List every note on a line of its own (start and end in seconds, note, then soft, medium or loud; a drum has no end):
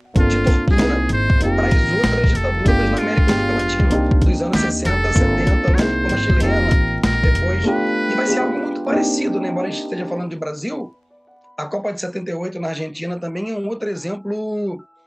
0.14 0.43 G1 loud
0.14 0.75 A#3 medium
0.14 0.76 C4 medium
0.14 0.78 D4 medium
0.14 0.79 F4 medium
0.14 0.79 A4 medium
0.14 kick loud
0.14 closed hi-hat medium
0.19 0.66 F4 loud
0.47 kick medium
0.47 closed hi-hat medium
0.68 1.08 G#4 medium
0.68 kick medium
0.76 1.05 C2 medium
0.76 1.36 A#3 medium
0.76 1.38 C4 medium
0.76 1.40 D#4 medium
0.76 1.41 E4 medium
0.76 1.42 G#4 medium
0.76 snare loud
0.76 closed hi-hat medium
1.09 1.36 G#1 medium
1.09 1.40 C5 loud
1.09 closed hi-hat medium
1.30 kick medium
1.38 1.68 F1 medium
1.38 2.62 A#3 medium
1.38 2.63 C4 soft
1.38 2.63 D#4 medium
1.38 closed hi-hat medium
1.43 2.64 F4 soft
1.43 2.65 G4 medium
1.43 2.38 A#4 loud
1.71 1.99 A1 medium
1.71 kick medium
1.71 closed hi-hat medium
2.03 2.30 A#1 medium
2.03 snare loud
2.03 closed hi-hat medium
2.24 kick medium
2.35 2.61 F1 medium
2.35 2.67 A4 medium
2.35 closed hi-hat medium
2.64 2.93 G1 medium
2.64 3.27 A3 medium
2.64 3.25 B3 medium
2.64 3.26 D4 medium
2.64 3.28 F4 medium
2.64 3.00 G4 loud
2.64 kick loud
2.64 closed hi-hat medium
2.68 3.29 G4 medium
2.97 4.28 F4 medium
2.97 closed hi-hat medium
3.18 kick medium
3.26 3.60 G1 medium
3.26 3.90 G#3 medium
3.26 3.90 B3 medium
3.26 3.89 D4 medium
3.26 3.91 F4 medium
3.26 3.92 G4 medium
3.26 snare loud
3.26 closed hi-hat medium
3.59 3.86 F1 medium
3.59 closed hi-hat medium
3.80 kick medium
3.86 5.11 A#3 medium
3.86 5.12 C4 medium
3.86 5.13 D4 medium
3.91 4.18 C2 medium
3.91 5.14 D#4 medium
3.91 5.15 G4 medium
3.91 closed hi-hat medium
4.11 kick medium
4.22 4.49 D2 medium
4.22 kick medium
4.22 closed hi-hat medium
4.53 4.80 D#2 medium
4.53 4.68 G4 medium
4.53 snare loud
4.53 closed hi-hat medium
4.85 5.12 F1 medium
4.85 5.76 A4 loud
4.85 closed hi-hat medium
5.14 5.43 G1 loud
5.14 5.75 A#3 medium
5.14 5.75 C4 medium
5.14 5.78 D4 medium
5.14 5.79 F4 medium
5.14 5.79 A4 medium
5.14 kick loud
5.14 closed hi-hat medium
5.47 kick medium
5.47 closed hi-hat medium
5.68 kick medium
5.75 6.05 C2 medium
5.75 6.35 A#3 medium
5.75 6.37 C4 medium
5.75 6.39 D#4 medium
5.75 5.82 C#5 medium
5.75 closed hi-hat medium
5.79 6.41 E4 medium
5.79 6.42 G#4 medium
5.79 6.42 C5 medium
5.79 snare medium
6.09 6.36 G#1 medium
6.09 closed hi-hat medium
6.30 kick medium
6.37 6.68 F1 medium
6.37 7.61 A#3 medium
6.37 7.62 C4 medium
6.37 7.63 D#4 medium
6.37 closed hi-hat medium
6.42 7.64 F4 medium
6.42 7.65 G4 medium
6.42 7.00 A#4 medium
6.71 6.99 A1 medium
6.71 kick medium
6.71 closed hi-hat medium
7.03 7.30 A#1 medium
7.03 7.63 A#4 loud
7.03 snare loud
7.03 closed hi-hat medium
7.24 kick medium
7.35 7.61 F1 medium
7.35 closed hi-hat medium
7.63 8.27 A3 medium
7.63 8.25 B3 medium
7.63 8.27 D4 medium
7.63 8.28 F4 medium
7.63 8.87 B4 medium
7.67 8.28 G4 medium
8.26 8.89 G#3 medium
8.26 8.90 B3 medium
8.26 8.89 D4 medium
8.26 8.91 F4 medium
8.26 8.91 G4 medium
8.86 10.11 A#3 medium
8.86 10.12 C4 medium
8.86 10.13 D4 medium
8.92 10.14 D#4 medium
8.92 10.15 G4 medium